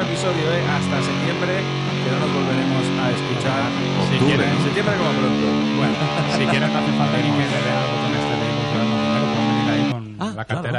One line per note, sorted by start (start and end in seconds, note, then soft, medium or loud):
0.02 0.66 F#2 medium
0.02 0.66 C#3 loud
0.02 0.68 F#3 loud
0.66 1.25 F#2 medium
0.66 0.97 C#3 medium
0.66 0.95 F#3 medium
0.95 1.27 C#3 medium
0.95 1.28 F#3 medium
1.25 1.86 F#2 medium
1.25 1.88 C#3 medium
1.25 1.90 F#3 medium
1.88 2.49 F#2 medium
1.88 2.21 C#3 medium
1.88 2.18 F#3 medium
2.19 2.50 C#3 medium
2.19 2.52 F#3 medium
2.50 3.11 F#2 medium
2.50 3.13 C#3 loud
2.50 3.14 F#3 medium
3.12 3.75 F#2 medium
3.12 3.46 C#3 medium
3.12 3.43 F#3 medium
3.44 3.76 C#3 medium
3.44 3.77 F#3 medium
3.77 4.37 F#2 medium
3.77 4.38 C#3 medium
3.77 4.39 F#3 medium
4.38 4.98 F#2 medium
4.38 4.70 C#3 medium
4.38 4.67 F#3 medium
4.68 4.99 C#3 medium
4.68 4.98 F#3 medium
4.99 5.61 D3 medium
4.99 5.62 A3 medium
4.99 5.64 D4 loud
5.61 6.23 D3 medium
5.61 5.94 A3 medium
5.61 5.92 D4 medium
5.92 6.25 A3 soft
5.92 6.26 D4 medium
6.24 6.85 D3 medium
6.24 6.87 A3 medium
6.24 6.88 D4 medium
6.86 7.47 D3 medium
6.86 7.19 A3 medium
6.86 7.15 D4 medium
7.16 7.49 A3 medium
7.16 7.50 D4 medium
7.48 8.08 D3 medium
7.48 8.11 A3 medium
7.48 8.11 D4 loud
8.09 8.71 D3 medium
8.09 8.43 A3 medium
8.09 8.39 D4 medium
8.40 8.73 A3 medium
8.40 8.75 D4 medium
8.73 9.33 D3 medium
8.73 9.35 A3 medium
8.73 9.36 D4 medium
9.34 9.92 D3 medium
9.34 9.67 A3 medium
9.34 9.64 D4 medium
9.66 9.92 A3 medium
9.66 9.92 D4 medium